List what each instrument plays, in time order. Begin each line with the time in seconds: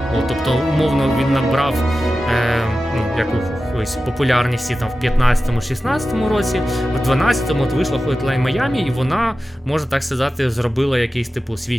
Already playing: bassoon E3, cello section C#4, violin section C#5, clarinet C#5, oboe F#5, flute section A#5
0.13 trombone section E3 A#3, viola section A#3 E4, french horn section C#4 E4, violin section E5 A#5
0.30 cello section D#4, violin section D#5
0.45 trombone section E3 A#3, viola section A#3 E4, french horn section C#4 E4, cello section E4, violin section E5 A#5, oboe E5
0.76 double bass section C#2, cello section C#4, violin section C#5
1.07 trombone section E3 A#3, viola section A#3 E4, french horn section C#4 E4, violin section E5 A#5
1.40 trombone section E3 A#3, viola section A#3 E4, french horn section C#4 E4, violin section E5 A#5
1.70 double bass section D#2, bassoon F#3, cello section D#4, clarinet B4, oboe D#5, violin section D#5, flute section B5
2.02 trombone section D#3 F#3, viola section B3 F#4, french horn section B3 F#4, violin section D#5 F#5
2.18 cello section G#4, violin section G#5
2.33 trombone section D#3 F#3, french horn section B3 F#4, viola section B3 F#4, cello section F#4, violin section D#5 F#5
2.49 cello section D#4, violin section D#5
2.63 double bass section E2, bassoon E3, cello section E4, oboe C#5, clarinet C#5, violin section E5, flute section G#5
2.93 trombone section C#3 G#3, viola section G#3 E4, french horn section C#4 E4, violin section C#5 G#5
3.11 cello section D#4, violin section D#5
3.26 double bass section F#2, trombone section C#3 F#3, french horn section A#3 E4, viola section A#3 E4, cello section C#4, clarinet A#4, violin section C#5 F#5, flute section F#5
3.59 double bass section B1, bassoon D#3, cello section B3, clarinet B4, violin section B4, oboe D#5, flute section F#5
3.93 trombone section D#3 F#3, french horn section B3 D#4, viola section B3 D#4, violin section D#5 F#5
4.32 trombone section D#3 F#3, french horn section B3 D#4, viola section B3 D#4, violin section D#5 F#5
4.68 double bass section B1
5.04 trombone section D#3 F#3, french horn section B3 D#4, viola section B3 D#4, violin section D#5 F#5
5.44 trombone section D#3 F#3, viola section B3 D#4, french horn section B3 D#4, violin section D#5 F#5
5.83 double bass section B1, timpani B2, bassoon D#3, trombone section D#3 F#3, cello section B3, viola section D#4 F#4, french horn section D#4 F#4, violin section B4 F#5, clarinet B4, oboe D#5, flute section F#5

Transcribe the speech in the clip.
От, тобто, умовно, він набрав е, ну, якусь популярність там, в 15-16 році, в 12-му от вийшла Hotline Miami, і вона, можна так сказати, зробила якийсь типу свій